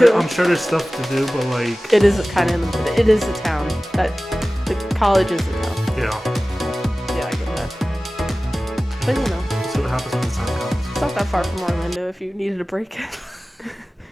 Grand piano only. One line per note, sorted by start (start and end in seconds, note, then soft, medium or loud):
0.07 0.19 B2 loud
0.07 0.19 D#4 medium
0.07 0.19 F#4 medium
0.07 0.19 B4 medium
0.07 0.19 C#5 loud
0.45 0.54 B2 medium
0.45 0.54 D#4 medium
0.45 0.54 F#4 medium
0.45 0.54 B4 medium
0.45 0.54 C#5 loud
0.55 0.67 B2 loud
0.55 0.67 D#4 medium
0.55 0.67 F#4 medium
0.55 0.67 B4 medium
0.55 0.67 C#5 loud
0.93 1.02 B2 medium
0.93 1.02 D#4 medium
0.93 1.02 F#4 medium
0.93 1.02 B4 medium
0.93 1.02 C#5 loud
1.04 1.15 B2 loud
1.04 1.15 D#4 medium
1.04 1.15 F#4 loud
1.04 1.15 B4 medium
1.04 1.15 C#5 loud
1.28 1.40 B2 loud
1.28 1.40 D#4 loud
1.28 1.40 F#4 medium
1.28 1.40 B4 medium
1.28 1.40 C#5 loud
2.00 2.12 B2 loud
2.00 2.12 D#4 medium
2.00 2.12 F#4 medium
2.00 2.12 B4 medium
2.00 2.12 C#5 loud
2.38 2.47 B2 loud
2.38 2.47 D#4 medium
2.38 2.47 F#4 medium
2.38 2.47 B4 medium
2.38 2.47 C#5 loud
2.73 2.91 B2 medium
2.73 2.91 D#4 medium
2.73 2.91 F#4 medium
2.73 2.91 B4 medium
2.73 2.91 C#5 medium
3.21 3.33 B2 loud
3.21 3.33 D#4 medium
3.21 3.33 F#4 medium
3.21 3.33 B4 medium
3.21 3.33 C#5 loud
3.59 3.68 E3 medium
3.59 3.68 D#4 medium
3.59 3.68 F#4 medium
3.59 3.68 B4 medium
3.59 3.68 C#5 medium
3.94 4.06 E3 loud
3.94 4.06 E4 medium
3.94 4.06 G#4 medium
3.94 4.06 B4 medium
3.94 4.06 D#5 loud
4.32 4.41 E3 loud
4.32 4.41 E4 medium
4.32 4.41 G#4 medium
4.32 4.41 B4 medium
4.32 4.41 D#5 loud
4.67 4.84 A3 medium
4.67 4.84 E4 medium
4.67 4.84 G#4 medium
4.67 4.84 A4 medium
4.67 4.84 C#5 medium
5.15 5.27 A3 loud
5.15 5.27 E4 medium
5.15 5.27 G#4 medium
5.15 5.27 A4 medium
5.15 5.27 C#5 loud
5.53 5.62 A3 medium
5.53 5.62 E4 medium
5.53 5.62 G#4 medium
5.53 5.62 A4 medium
5.53 5.62 C#5 loud
5.87 5.99 B2 loud
5.87 5.99 D#4 medium
5.87 5.99 F#4 medium
5.87 5.99 B4 medium
5.87 5.99 C#5 loud
6.25 6.34 B2 loud
6.25 6.34 D#4 medium
6.25 6.34 F#4 medium
6.25 6.34 B4 medium
6.25 6.34 C#5 loud
6.60 6.78 B2 medium
6.60 6.78 D#4 medium
6.60 6.78 F#4 medium
6.60 6.78 B4 medium
6.60 6.78 C#5 medium
7.08 7.20 B2 loud
7.08 7.20 D#4 medium
7.08 7.20 F#4 medium
7.08 7.20 B4 medium
7.08 7.20 C#5 loud
7.46 7.55 E3 medium
7.46 7.55 D#4 medium
7.46 7.55 F#4 medium
7.46 7.55 B4 medium
7.46 7.55 C#5 medium
7.81 7.93 E3 loud
7.81 7.93 E4 medium
7.81 7.93 G#4 medium
7.81 7.93 B4 medium
7.81 7.93 D#5 loud
8.19 8.28 E3 loud
8.19 8.28 E4 medium
8.19 8.28 G#4 medium
8.19 8.28 B4 medium
8.19 8.28 D#5 loud
8.54 8.71 A3 medium
8.54 8.71 E4 medium
8.54 8.71 G#4 medium
8.54 8.71 A4 medium
8.54 8.71 C#5 medium
9.16 9.31 A3 medium
9.16 9.31 E4 medium
9.16 9.31 G#4 medium
9.16 9.31 A4 medium
9.16 9.31 C#5 medium
9.50 9.68 E4 medium
9.50 9.68 G#4 medium
9.50 9.68 A4 medium
9.50 9.68 E5 medium
9.75 9.86 B2 loud
9.75 9.86 D#4 medium
9.75 9.86 F#4 medium
9.75 9.86 B4 medium
9.75 9.86 C#5 loud
10.12 10.22 B2 loud
10.12 10.22 D#4 medium
10.12 10.22 F#4 medium
10.12 10.22 B4 medium
10.12 10.22 C#5 loud
10.47 10.65 B2 medium
10.47 10.65 D#4 medium
10.47 10.65 F#4 medium
10.47 10.65 B4 medium
10.47 10.65 C#5 medium
10.96 11.07 B2 loud
10.96 11.07 D#4 medium
10.96 11.07 F#4 medium
10.96 11.07 B4 medium
10.96 11.07 C#5 loud
11.33 11.43 E3 medium
11.33 11.43 D#4 medium
11.33 11.43 F#4 medium
11.33 11.43 B4 medium
11.33 11.43 C#5 medium
11.68 11.80 E3 loud
11.68 11.80 E4 medium
11.68 11.80 G#4 medium
11.68 11.80 B4 medium
11.68 11.80 D#5 loud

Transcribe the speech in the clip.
do. I'm sure there's stuff to do, but like, It is kind of in the. It is the town that, the college is the town. yeah. Yeah, I get that. But But we'll, you know, we'll see what happens when the time comes. it's not that far from Orlando if you needed a break.